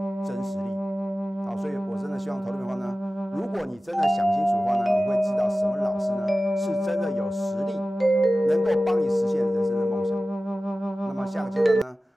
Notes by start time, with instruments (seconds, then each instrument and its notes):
Already playing: duduk G3, vibraphone D5
3.90 duduk G3, vibraphone G5
4.03 vibraphone F5
4.75 vibraphone F5
4.86 vibraphone D#5
6.28 vibraphone D5
8.00 vibraphone C5
8.24 vibraphone A#4
11.56 vibraphone A#4
11.66 vibraphone A4